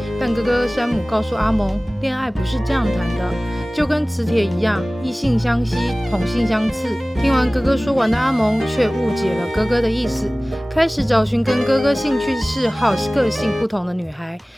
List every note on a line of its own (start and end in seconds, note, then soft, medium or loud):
0.00 0.72 G#1 medium
0.00 0.41 G#2 medium
0.00 0.25 G#3 medium
0.00 0.25 C4 medium
0.00 0.25 D#4 medium
0.00 2.33 D#4 medium
0.00 0.25 G#4 medium
0.00 2.34 G#4 medium
0.00 0.46 C5 medium
0.00 2.34 C5 medium
0.26 0.43 D#4 medium
0.26 0.43 G#4 medium
0.44 0.73 G#3 medium
0.44 0.73 C4 medium
0.44 0.73 D#4 medium
0.44 0.72 G#4 medium
0.44 0.94 D5 medium
0.73 0.91 D#4 soft
0.73 0.91 G#4 medium
0.91 1.33 D#2 medium
0.91 1.84 D#3 medium
0.91 2.19 C5 medium
1.39 1.81 G1 medium
1.39 1.86 G2 medium
1.87 2.29 G#1 medium
1.87 2.34 G#2 medium
2.35 3.60 A#1 medium
2.35 3.28 A#2 medium
2.35 2.61 D#4 medium
2.35 8.09 A#4 medium
2.35 2.63 C5 medium
2.61 8.08 F4 medium
2.61 8.09 D5 medium
2.67 2.83 A#4 medium
2.83 3.13 F3 medium
2.83 3.13 A#3 medium
2.83 3.14 D4 medium
2.83 3.25 F4 medium
2.83 3.13 F4 medium
2.83 3.25 A#4 medium
2.83 3.00 C5 medium
2.83 3.26 D5 medium
3.00 3.18 D5 medium
3.14 3.30 D4 soft
3.14 3.31 F4 medium
3.14 4.09 A#4 medium
3.30 3.60 F3 medium
3.30 3.61 A#3 medium
3.30 3.61 D4 medium
3.30 3.73 F4 medium
3.30 3.60 F4 loud
3.30 3.74 A#4 medium
3.30 3.74 C5 medium
3.61 3.80 D4 medium
3.61 3.79 F4 medium
3.79 4.72 F2 medium
3.79 5.04 F2 medium
4.26 4.56 F3 medium
4.26 4.57 A#3 medium
4.26 4.57 D4 loud
4.26 4.69 F4 medium
4.26 4.56 F4 medium
4.26 4.70 A#4 medium
4.26 4.70 D5 medium
4.57 4.75 D4 soft
4.57 4.75 F4 medium
4.75 5.05 F3 medium
4.75 5.05 A#3 medium
4.75 5.05 D4 medium
4.75 5.17 F4 medium
4.75 5.05 F4 medium
4.75 5.18 A#4 medium
4.75 5.18 D5 medium
5.06 5.24 D4 soft
5.06 5.23 F4 medium
5.23 6.48 A#1 medium
5.23 6.16 A#2 medium
5.71 6.18 F3 medium
5.71 6.18 A#3 medium
5.71 6.18 D4 medium
5.71 6.14 F4 medium
5.71 6.18 F4 loud
5.71 6.14 A#4 medium
5.71 6.14 D5 medium
5.71 5.90 A#5 loud
5.88 6.08 G5 medium
6.06 6.24 F5 medium
6.20 6.49 F3 medium
6.20 6.49 A#3 medium
6.20 6.49 D4 medium
6.20 6.62 F4 medium
6.20 6.49 F4 loud
6.20 6.62 A#4 medium
6.20 6.62 C5 medium
6.20 6.40 D5 medium
6.39 6.53 F5 medium
6.50 6.68 D4 soft
6.50 6.67 F4 medium
6.55 6.71 D5 medium
6.68 7.09 F2 medium
6.68 7.61 F2 medium
6.68 6.86 C5 medium
6.85 7.01 A#4 medium
7.00 7.15 C5 medium
7.15 7.56 C2 medium
7.15 7.45 F3 medium
7.15 7.45 A#3 medium
7.15 7.45 D4 medium
7.15 7.58 F4 medium
7.15 7.44 F4 medium
7.15 7.58 A#4 medium
7.15 7.63 A#4 loud
7.15 7.58 F5 medium
7.46 7.64 D4 medium
7.46 7.63 F4 medium
7.63 8.05 D2 medium
7.63 7.93 F3 medium
7.63 7.93 A#3 medium
7.63 7.94 D4 loud
7.63 8.05 F4 medium
7.63 7.94 F4 loud
7.63 8.06 A#4 medium
7.63 8.06 D5 medium
7.95 8.12 D4 soft
7.95 8.11 F4 medium
7.95 8.63 F5 medium
8.11 9.35 D#2 medium
8.11 8.59 D#3 medium
8.60 8.89 D#3 medium
8.60 8.89 A#3 medium
8.60 8.89 D#4 loud
8.60 9.02 G4 medium
8.60 10.97 G4 medium
8.60 8.90 G4 loud
8.60 9.02 A#4 medium
8.60 10.98 A#4 medium
8.60 8.82 D5 medium
8.60 9.02 D#5 medium
8.60 8.78 D#5 medium
8.77 8.91 D5 loud
8.82 10.98 D#5 medium
8.91 9.08 D#4 medium
8.91 9.07 G4 medium
8.91 10.32 A#4 loud
9.07 9.37 D#3 medium
9.07 9.37 A#3 loud
9.07 9.38 D#4 medium
9.07 9.49 G4 medium
9.07 9.38 G4 medium
9.07 9.50 A#4 medium
9.07 9.50 D#5 medium
9.39 9.56 D#4 medium
9.39 9.55 G4 medium
9.56 10.79 A#1 medium
9.56 10.48 A#2 medium
10.03 10.50 C3 loud
10.03 10.45 G4 medium
10.03 10.46 A#4 medium
10.03 10.46 D#5 medium
10.51 10.98 A#2 medium
10.51 10.93 G4 medium
10.51 10.93 A#4 medium
10.51 10.93 D#5 medium
10.99 12.22 G#1 medium
10.99 11.92 G#2 medium
11.46 11.93 G#3 medium
11.46 11.93 C4 medium
11.46 11.94 D#4 loud
11.46 11.89 G#4 medium
11.46 13.67 G#4 medium
11.46 11.94 G#4 loud
11.46 11.89 C5 medium
11.46 13.67 C5 medium
11.46 11.63 D5 loud
11.46 11.89 D#5 medium
11.46 13.67 D#5 medium
11.62 11.80 F5 medium
11.78 11.93 G5 medium
11.94 12.24 G#3 medium
11.94 12.24 C4 medium
11.94 12.25 D#4 loud
11.94 12.36 G#4 medium
11.94 12.25 G#4 loud
11.94 12.36 C5 medium
11.94 12.37 D#5 medium
11.94 12.12 G#5 medium
12.11 12.43 A#5 medium
12.26 12.43 D#4 medium
12.26 12.42 G#4 medium
12.41 13.66 D#2 medium
12.41 13.35 D#3 medium
12.41 12.73 C6 loud
12.74 13.19 G#5 loud
12.89 13.19 G#3 loud
12.89 13.20 C4 loud
12.89 13.20 D#4 medium
12.89 13.31 G#4 medium
12.89 13.20 G#4 loud
12.89 13.32 C5 medium
12.89 13.32 D#5 medium
13.20 13.38 D#4 medium
13.20 13.37 G#4 medium
13.20 13.37 C5 medium
13.36 13.67 G#3 loud
13.36 13.67 C4 loud
13.36 13.67 D#4 loud
13.36 13.67 G#4 medium
13.36 13.67 C5 medium
13.36 13.67 D5 loud
13.36 13.67 D#5 loud
13.40 13.67 G#4 loud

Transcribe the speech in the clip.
但哥哥山姆告诉阿蒙，恋爱不是这样谈的，就跟磁铁一样，异性相吸，同性相斥。听完哥哥说完的阿蒙，却误解了哥哥的意思，开始找寻跟哥哥兴趣嗜好、个性不同的女孩。